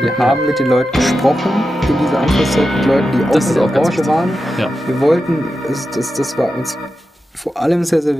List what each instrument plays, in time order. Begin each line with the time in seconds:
Already playing: tonewheel organ C5
0.94 fingered electric bass C#3, tonewheel organ F3 B3 D#4, clean electric guitar G#3 B3 F4, kick, snare, ride
1.38 ride
1.82 kick, ride
2.23 clean electric guitar C3
2.28 fingered electric bass C2, clean electric guitar G3, tonewheel organ D#4 A#4 D5, kick, crash
2.34 clean electric guitar A#3 D#4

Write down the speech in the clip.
Wir ja. haben mit den Leuten gesprochen in dieser Anfangszeit, mit Leuten, die auch das in der auch Branche waren. Ja. Wir wollten, das, das, das war uns vor allem sehr, sehr